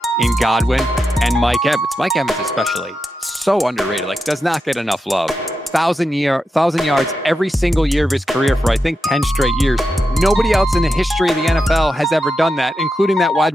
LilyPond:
<<
  \new Staff \with { instrumentName = "Synth bell" } { \time 4/4 \key f \phrygian \tempo 4 = 160 bes''8 c'''8 bes''4 c'''4 bes''8 aes''8 | des'''8 des'''4 bes''8. des'''8 ees'''16 f'''8 r8 | r1 | r1 |
r1 | r1 | ees'''8 des'''8 c'''4 des'''4 c'''8 bes''8 | c'''8 c'''4 aes''8. c'''8 ees'''16 f'''8 r8 |
bes''8 c'''8 bes''4 c'''4 bes''8 aes''8 | }
  \new Staff \with { instrumentName = "808-style bass" } { \clef bass \time 4/4 \key f \phrygian r8 bes,,8 r8 bes,,4 bes,,8 bes,,8. des,16 | r1 | r1 | r1 |
r1 | ges,,8 ges,,8. ges,8 r8. ges,,8 ges,,8 r8 | r8 ees,,4 ees,,8. ges,16 ees,,8 des,,8. bes,,16 | f,,8 f,,4~ f,,16 r8. aes,,8 f,,8 r8 |
r1 | }
  \new DrumStaff \with { instrumentName = "Drums" } \drummode { \time 4/4 hh8 <hh hho>32 hh32 hh32 hh32 hh8 hh8 \tuplet 3/2 { <hc hh sn>16 r16 r16 <hc hh sn>16 hh16 hh16 } hh32 hh32 hh32 hh8 r32 | hh8 hh8 hh8 hh8 <hc hh sn>8 hh8 hh16 hh8. | \tuplet 3/2 { hh16 r16 r16 <hh hho>16 hh16 hh16 } hh8 hh8 <hc hh sn>8 hh8 hh32 hh32 hh32 hh8 r32 | hh8 hh8 hh8 hh8 <hc hh sn>8 hh8 hh16 hh8. |
r4 r4 <hc sn>8 <hc sn>8 r4 | hh8 hh8 hh8 hh8 <hc hh sn>8 hh8 hh16 hh8. | \tuplet 3/2 { hh16 r16 r16 <hh hho>16 hh16 hh16 } hh8 hh8 <hc hh sn>8 hh8 hh32 hh32 hh32 hh8 r32 | hh8 hh8 hh8 hh8 <hc hh sn>8 hh8 hh16 hh8. |
r4 r4 r4 r4 | }
>>